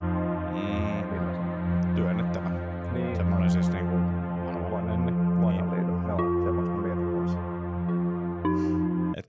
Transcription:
0.00 7.57 F2 medium
0.00 7.57 F3 medium
0.00 4.68 D#4 medium
0.00 7.60 F4 medium
0.00 7.58 C5 medium
0.00 7.60 C5 medium
0.00 7.61 D#5 medium
6.19 8.68 F4 medium
7.58 9.14 F2 medium
7.58 9.14 F3 medium
7.58 9.14 C5 medium
8.45 9.14 D#4 medium

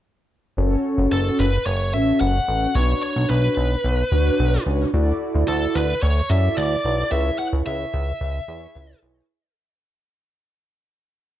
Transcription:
0.57 0.76 F#1 loud
0.57 1.46 C#4 medium
0.57 1.46 F#4 medium
0.57 1.46 A4 medium
0.57 1.46 C#5 loud
0.98 1.08 F#1 loud
1.12 1.31 F#1 loud
1.12 1.40 A4 medium
1.39 1.58 F#1 loud
1.39 1.66 B4 medium
1.66 1.95 F#1 loud
1.66 1.92 C#5 medium
1.93 2.13 A1 medium
1.93 2.38 C#4 medium
1.93 2.38 F#4 medium
1.93 2.38 A4 medium
1.93 2.38 C#5 medium
1.93 2.20 E5 loud
2.20 2.40 F#1 loud
2.20 2.77 F#5 loud
2.48 2.67 A1 medium
2.48 2.70 C#4 medium
2.48 2.70 F#4 medium
2.48 2.70 A4 medium
2.48 2.70 C#5 medium
2.75 2.94 B1 loud
2.75 3.64 D4 medium
2.75 3.64 F#4 medium
2.75 3.64 B4 medium
2.75 3.01 C#5 medium
2.75 3.64 C#5 medium
3.03 3.29 C#5 medium
3.16 3.26 B1 medium
3.30 3.49 B1 medium
3.30 4.62 B4 medium
3.57 3.76 B1 loud
3.84 4.04 B1 loud
4.12 4.31 D2 medium
4.12 4.56 D4 medium
4.12 4.56 F#4 medium
4.12 4.56 B4 medium
4.12 4.56 C#5 loud
4.39 4.58 B1 loud
4.66 4.85 C#2 medium
4.66 4.88 D4 medium
4.66 4.88 F#4 medium
4.66 4.88 B4 medium
4.66 4.88 C#5 medium
4.94 5.13 D2 loud
4.94 5.82 E4 medium
4.94 5.82 F#4 medium
4.94 5.82 A4 medium
4.94 5.82 D5 loud
5.35 5.44 D2 medium
5.48 5.67 D2 loud
5.48 5.76 A4 medium
5.75 5.95 D2 loud
5.75 6.01 B4 medium
6.02 6.22 D2 loud
6.02 6.31 C#5 medium
6.30 6.49 F#2 medium
6.30 6.74 E4 medium
6.30 6.74 F#4 medium
6.30 6.74 A4 medium
6.30 6.74 D5 medium
6.30 6.58 E5 medium
6.57 6.76 D2 loud
6.57 7.08 D5 medium
6.84 7.04 B1 medium
6.84 7.07 E4 medium
6.84 7.07 F#4 medium
6.84 7.07 A4 medium
6.84 7.07 D5 medium
7.11 7.31 C#2 loud
7.11 8.00 E4 medium
7.11 8.00 G#4 medium
7.11 8.00 B4 medium
7.11 8.00 C#5 medium
7.11 7.39 E5 loud
7.39 7.46 F#5 loud
7.53 7.62 C#2 loud
7.66 7.85 C#2 medium
7.66 8.99 E5 medium
7.94 8.13 C#2 loud
8.21 8.40 C#2 loud
8.48 8.67 E2 medium
8.48 8.92 E4 medium
8.48 8.92 G#4 medium
8.48 8.92 B4 medium
8.48 8.92 C#5 loud
8.75 8.94 C#2 loud
9.02 9.22 B1 medium
9.02 9.25 E4 medium
9.02 9.25 G#4 medium
9.02 9.25 B4 medium
9.02 9.25 C#5 medium

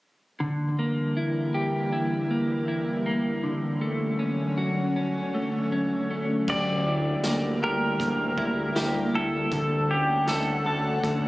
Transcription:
0.40 3.42 D2 medium
0.40 3.43 D3 medium
0.40 3.41 E3 medium
0.40 3.41 G3 medium
0.40 3.42 A#3 medium
0.79 2.29 A#3 soft
1.17 1.91 E4 soft
1.54 3.52 G4 medium
1.93 2.67 E4 medium
2.31 3.05 A#3 soft
2.68 3.52 E4 soft
3.06 3.52 A#3 soft
3.43 6.45 D2 medium
3.43 6.49 D3 medium
3.43 6.45 D3 medium
3.43 6.45 F#3 medium
3.43 6.45 C#4 medium
3.81 5.33 A3 soft
4.19 4.95 C#4 soft
4.58 6.49 F#4 soft
4.96 5.71 C#4 medium
5.34 6.09 A3 medium
5.72 6.56 C#4 soft
6.10 6.56 A3 medium
6.48 7.15 D2 loud
6.48 9.52 D3 medium
6.48 9.49 G3 medium
6.48 9.49 A#3 medium
6.48 9.49 E4 medium
6.48 7.62 G4 medium
6.48 7.59 D5 loud
6.48 kick loud
6.48 crash medium
6.87 8.37 E4 medium
7.24 7.58 D2 medium
7.24 7.99 A#3 soft
7.24 snare medium
7.24 closed hi-hat medium
7.62 7.95 D2 loud
7.62 8.75 G4 medium
7.62 9.15 A#4 medium
8.00 8.33 D2 loud
8.00 9.60 A#3 medium
8.00 kick medium
8.00 closed hi-hat medium
8.38 8.71 D2 medium
8.38 9.13 E4 medium
8.38 kick medium
8.75 9.09 D2 loud
8.75 9.52 G4 medium
8.75 snare loud
8.75 closed hi-hat medium
9.14 9.47 D2 medium
9.14 9.60 E4 medium
9.14 9.93 A4 medium
9.51 10.19 D2 loud
9.51 11.28 D3 medium
9.51 11.28 A3 medium
9.51 11.28 C#4 medium
9.51 10.65 A4 medium
9.51 11.28 F#5 medium
9.51 kick medium
9.51 closed hi-hat medium
9.90 11.28 C#4 medium
9.90 10.28 G4 medium
10.27 10.61 D2 medium
10.27 11.03 A3 medium
10.27 11.28 A4 medium
10.27 snare medium
10.27 closed hi-hat medium
10.66 10.99 D2 loud
10.66 11.28 A4 medium
11.03 11.28 D2 loud
11.03 11.28 A3 medium
11.03 kick medium
11.03 closed hi-hat medium

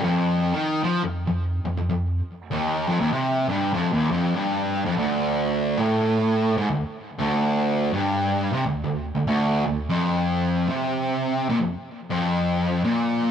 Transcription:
0.03 0.53 F2 loud
0.53 0.83 D#3 loud
0.84 1.02 F3 loud
1.03 1.23 F2 medium
1.27 1.58 F2 medium
1.65 1.76 F2 medium
1.77 1.88 F2 medium
1.90 2.19 F2 medium
2.51 2.87 D#2 loud
2.88 3.00 F2 loud
3.00 3.12 D#2 loud
3.12 3.49 C3 medium
3.49 3.73 G2 loud
3.74 3.92 F2 loud
3.92 4.10 D#2 medium
4.11 4.35 F2 loud
4.35 4.84 G2 loud
4.85 4.96 F2 loud
4.97 5.78 D2 loud
5.78 6.57 A2 medium
6.57 6.69 G#2 loud
6.70 6.82 D2 medium
7.19 7.91 D2 loud
7.93 8.52 G2 loud
8.53 8.65 C3 loud
8.66 8.83 D2 medium
8.84 9.10 D2 medium
9.15 9.26 D2 medium
9.27 9.63 D2 loud
9.65 9.84 D2 medium
9.89 10.68 F2 loud
10.69 11.48 C3 loud
11.50 11.60 A#2 loud
11.61 11.73 F2 medium
12.10 12.83 F2 loud
12.84 13.31 A#2 loud

